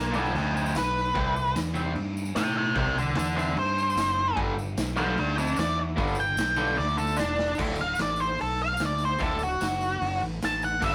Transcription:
0.00 0.34 B1 loud
0.00 0.14 F4 medium
0.00 0.16 D5 loud
0.06 tambourine soft
0.13 0.31 G2 medium
0.13 0.32 D3 medium
0.13 0.32 G3 loud
0.13 tambourine medium
0.18 0.36 F4 medium
0.18 0.36 A4 medium
0.26 tambourine soft
0.35 0.74 D2 loud
0.35 0.55 F4 medium
0.35 0.55 A4 medium
0.35 tambourine soft
0.35 crash medium
0.56 0.75 F4 medium
0.56 0.76 A4 medium
0.56 tambourine medium
0.66 tambourine medium
0.75 1.15 B1 medium
0.75 1.55 B4 loud
0.75 snare loud
0.75 tambourine loud
0.75 crash medium
0.97 tambourine soft
1.05 tambourine soft
1.14 1.55 C2 loud
1.14 1.32 C3 medium
1.14 1.33 G3 loud
1.14 1.33 C4 loud
1.14 kick loud
1.14 crash medium
1.36 tambourine medium
1.47 tambourine soft
1.55 1.94 E2 medium
1.55 snare loud
1.55 tambourine loud
1.55 crash medium
1.74 1.92 C3 medium
1.74 1.92 G3 medium
1.74 1.93 C4 loud
1.74 tambourine medium
1.94 2.34 G2 loud
1.94 crash medium
2.17 tambourine medium
2.25 tambourine medium
2.35 2.75 A2 medium
2.35 2.56 E5 medium
2.35 2.57 G5 loud
2.35 snare loud
2.35 tambourine loud
2.35 crash medium
2.57 2.76 E5 medium
2.57 2.77 G5 loud
2.75 3.15 C2 loud
2.75 2.93 C3 loud
2.75 2.93 G3 loud
2.75 2.93 C4 loud
2.75 2.97 E5 medium
2.75 2.98 G5 loud
2.75 kick loud
2.75 crash medium
2.98 3.17 A4 loud
2.98 3.17 D5 loud
2.98 tambourine medium
3.09 tambourine soft
3.15 3.55 E2 loud
3.15 3.36 A4 medium
3.15 3.37 D5 medium
3.15 snare loud
3.15 crash medium
3.19 tambourine loud
3.35 3.53 C3 medium
3.35 3.53 G3 loud
3.35 3.53 C4 loud
3.35 3.56 A4 medium
3.35 3.57 D5 medium
3.35 tambourine medium
3.56 3.95 G2 loud
3.56 4.36 C5 loud
3.56 crash medium
3.78 tambourine medium
3.90 tambourine medium
3.96 4.35 F#1 medium
3.96 snare loud
3.96 tambourine loud
3.96 crash medium
4.37 4.76 G1 loud
4.37 4.53 G2 loud
4.37 4.54 D3 loud
4.37 4.54 G3 loud
4.37 kick loud
4.37 crash medium
4.58 tambourine medium
4.68 tambourine soft
4.77 5.16 B1 loud
4.77 snare loud
4.77 tambourine loud
4.77 crash medium
4.96 5.13 G2 loud
4.96 5.13 D3 loud
4.96 5.14 G3 loud
4.96 5.18 F5 medium
4.96 5.17 A5 medium
4.96 tambourine medium
5.18 5.57 D2 loud
5.18 5.37 B4 medium
5.18 5.39 G5 loud
5.18 crash medium
5.37 5.56 A4 medium
5.37 5.58 F5 medium
5.37 tambourine medium
5.47 tambourine medium
5.56 5.97 E2 medium
5.56 5.78 D5 loud
5.56 snare loud
5.56 tambourine loud
5.56 crash medium
5.96 6.36 G1 loud
5.96 6.13 G2 loud
5.96 6.14 D3 loud
5.96 6.14 G3 loud
5.96 kick loud
5.96 tambourine soft
5.96 crash medium
6.07 tambourine soft
6.15 tambourine medium
6.20 6.78 G5 loud
6.37 6.76 B1 medium
6.37 snare loud
6.37 tambourine loud
6.37 crash medium
6.48 tambourine soft
6.56 6.74 G2 medium
6.56 6.74 D3 loud
6.56 6.74 G3 loud
6.56 tambourine medium
6.67 tambourine soft
6.76 7.17 D2 loud
6.76 6.98 D5 medium
6.76 snare medium
6.76 tambourine soft
6.88 tambourine soft
6.97 7.18 A4 loud
6.97 tambourine medium
7.07 tambourine medium
7.16 7.58 E1 medium
7.16 7.57 D4 loud
7.16 snare loud
7.16 tambourine loud
7.26 tambourine soft
7.36 snare loud
7.36 tambourine soft
7.46 tambourine soft
7.55 7.94 D1 medium
7.55 7.75 D2 medium
7.55 crash loud
7.55 tambourine medium
7.59 7.75 A2 medium
7.59 7.76 D3 loud
7.59 kick loud
7.76 tambourine medium
7.81 8.00 F5 loud
7.95 8.34 A1 medium
7.95 open hi-hat medium
7.95 tambourine medium
7.99 8.20 D5 medium
7.99 snare loud
8.16 tambourine medium
8.20 8.40 C5 medium
8.38 8.76 B1 medium
8.38 8.60 A4 medium
8.38 open hi-hat medium
8.38 tambourine soft
8.58 tambourine soft
8.62 8.81 F5 medium
8.77 9.16 D2 medium
8.77 snare loud
8.77 open hi-hat medium
8.77 tambourine loud
8.86 9.03 D5 medium
8.98 tambourine medium
9.05 9.23 C5 medium
9.18 9.56 D1 loud
9.18 9.36 D2 medium
9.18 9.37 A2 medium
9.18 9.37 D3 loud
9.18 kick loud
9.18 open hi-hat medium
9.18 tambourine medium
9.23 9.42 A4 medium
9.39 tambourine medium
9.43 10.21 F#4 loud
9.60 9.96 F#1 medium
9.60 snare loud
9.60 open hi-hat medium
9.60 tambourine loud
9.81 tambourine medium
10.01 10.19 F#1 loud
10.01 open hi-hat medium
10.01 tambourine soft
10.20 10.40 A1 loud
10.20 tambourine soft
10.42 10.78 A1 medium
10.42 10.63 A5 loud
10.42 snare loud
10.42 open hi-hat medium
10.42 tambourine loud
10.62 10.83 F#5 medium
10.62 tambourine medium
10.81 10.95 G1 loud
10.81 10.95 G2 medium
10.81 10.95 D3 medium
10.81 10.95 G3 loud
10.81 10.95 E5 loud
10.81 kick loud
10.81 crash loud
10.81 tambourine medium

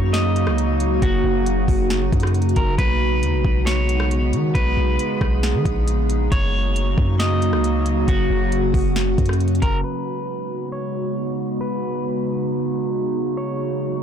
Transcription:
0.00 0.48 F#2 loud
0.00 6.28 C#3 medium
0.00 2.75 F#3 medium
0.00 2.75 A#3 medium
0.00 6.28 D#4 medium
0.00 4.51 F#4 loud
0.13 0.98 D#5 medium
0.13 snare loud
0.13 closed hi-hat medium
0.36 closed hi-hat medium
0.47 0.99 C#2 loud
0.47 cross-stick loud
0.58 closed hi-hat medium
0.80 closed hi-hat medium
1.02 1.23 F#1 loud
1.02 2.53 F#4 loud
1.02 kick loud
1.02 closed hi-hat medium
1.24 1.67 F#1 loud
1.46 closed hi-hat medium
1.68 2.11 F#1 loud
1.68 kick loud
1.68 open hi-hat medium
1.90 snare loud
1.90 closed hi-hat medium
2.12 2.55 F#2 loud
2.12 kick loud
2.12 closed hi-hat medium
2.20 cross-stick loud
2.20 closed hi-hat medium
2.27 closed hi-hat medium
2.34 closed hi-hat soft
2.42 closed hi-hat soft
2.49 closed hi-hat soft
2.56 2.78 F#1 loud
2.56 2.77 A#4 medium
2.56 kick medium
2.56 closed hi-hat medium
2.78 3.24 B1 loud
2.78 6.28 G#3 medium
2.78 6.28 B3 medium
2.78 3.63 B4 loud
2.78 kick loud
2.78 closed hi-hat medium
3.23 3.35 D#2 loud
3.23 closed hi-hat medium
3.34 3.44 B1 loud
3.45 4.34 B1 loud
3.45 kick medium
3.66 4.51 C#5 medium
3.66 snare loud
3.66 closed hi-hat medium
3.89 closed hi-hat medium
4.00 cross-stick loud
4.11 closed hi-hat medium
4.33 4.54 D#3 loud
4.33 closed hi-hat medium
4.55 4.76 B1 loud
4.55 6.30 G#4 medium
4.55 5.83 B4 loud
4.55 kick loud
4.55 closed hi-hat medium
4.77 4.98 B1 loud
4.99 closed hi-hat medium
5.21 5.56 B1 loud
5.21 kick loud
5.21 cross-stick medium
5.43 snare loud
5.43 closed hi-hat medium
5.54 5.65 D#3 loud
5.65 6.29 A#1 loud
5.65 kick loud
5.65 closed hi-hat medium
5.88 closed hi-hat medium
6.10 closed hi-hat medium
6.31 6.95 F#1 loud
6.31 9.81 C#3 medium
6.31 9.81 F#3 medium
6.31 9.81 A#3 medium
6.31 8.06 D#4 medium
6.31 9.81 F#4 medium
6.31 7.16 C#5 loud
6.31 kick loud
6.31 closed hi-hat medium
6.76 closed hi-hat medium
6.98 7.54 F#2 loud
6.98 kick loud
7.19 8.04 D#5 medium
7.19 snare loud
7.19 closed hi-hat medium
7.42 closed hi-hat medium
7.53 8.05 C#2 loud
7.53 cross-stick medium
7.64 closed hi-hat medium
7.86 closed hi-hat medium
8.08 8.29 F#1 loud
8.08 9.83 C#4 medium
8.08 9.59 F#4 loud
8.08 kick loud
8.08 closed hi-hat medium
8.30 8.72 F#1 loud
8.52 closed hi-hat medium
8.74 9.16 F#1 loud
8.74 kick loud
8.74 open hi-hat medium
8.96 snare loud
8.96 closed hi-hat medium
9.18 9.61 F#2 loud
9.18 kick medium
9.18 closed hi-hat medium
9.26 cross-stick medium
9.26 closed hi-hat medium
9.33 closed hi-hat medium
9.40 closed hi-hat soft
9.48 closed hi-hat soft
9.55 closed hi-hat soft
9.62 9.84 F#1 loud
9.62 9.83 A#4 medium
9.62 kick loud
9.62 closed hi-hat medium
9.84 14.02 C#3 medium
9.84 13.34 G#3 medium
9.84 13.34 B3 medium
9.84 14.02 D#4 medium
9.84 14.02 F#4 medium
9.84 10.69 B4 loud
10.72 11.57 C#5 medium
11.61 12.89 B4 loud
13.37 14.02 F#3 medium
13.37 14.02 A#3 medium
13.37 14.02 C#5 loud

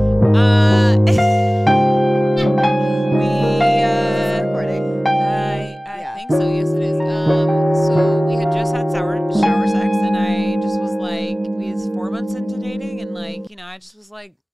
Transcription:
0.00 0.18 G#1 loud
0.00 0.21 G#2 medium
0.00 0.22 G#3 medium
0.00 0.22 G4 medium
0.00 0.23 A#4 medium
0.00 0.72 C5 loud
0.00 1.14 D#5 medium
0.21 0.68 G#2 medium
0.21 1.15 G#2 loud
0.21 0.69 G#3 medium
0.21 0.71 G4 medium
0.21 0.71 A#4 medium
0.21 0.72 D#5 loud
0.69 1.61 G#2 medium
0.69 1.61 G#3 medium
0.69 1.62 F#4 medium
0.69 1.62 A#4 medium
0.69 1.63 C5 loud
1.18 1.63 F5 medium
1.66 2.37 C#3 loud
1.66 2.37 G#3 medium
1.66 2.38 D#4 medium
1.66 2.38 F4 medium
1.66 2.39 G4 medium
1.66 2.39 C5 loud
1.66 2.56 G5 loud
2.42 3.07 C#3 medium
2.42 3.09 G3 medium
2.42 3.08 G#3 medium
2.42 3.08 D#4 medium
2.42 3.08 F4 medium
2.42 3.09 C#5 medium
2.58 2.64 G5 medium
2.63 3.57 G#5 loud
3.11 3.38 C#3 medium
3.11 3.38 G#3 medium
3.11 3.38 D#4 medium
3.11 3.39 F4 medium
3.11 3.39 G4 medium
3.11 3.40 D#5 medium
3.39 5.17 C#3 medium
3.39 5.18 G#3 medium
3.39 5.18 D#4 medium
3.39 5.18 F4 medium
3.39 5.19 G4 medium
3.39 5.19 A#4 medium
3.61 5.02 F5 medium
5.06 8.89 G5 medium
6.29 7.19 D#3 medium
6.29 7.19 D#4 medium
6.29 7.20 F4 medium
6.29 7.20 G4 medium
6.29 7.21 C#5 medium
7.00 7.45 A#5 medium
7.26 7.91 D#3 medium
7.26 7.92 D#4 medium
7.26 7.92 F4 medium
7.26 7.93 G4 medium
7.26 7.93 C#5 loud
7.48 7.93 G5 medium
7.95 9.32 D#3 medium
7.95 9.32 D#4 medium
7.95 9.33 F4 medium
7.95 8.04 F#4 medium
7.95 9.34 C#5 loud
7.95 8.41 F5 medium
8.04 9.37 G4 medium
8.45 8.90 F5 medium
8.94 9.38 C5 medium
9.35 12.61 G#3 medium
9.35 12.65 D#4 medium
9.42 12.68 G3 medium
9.42 12.72 A#4 medium
9.42 12.69 G#5 medium
9.50 12.76 C5 medium

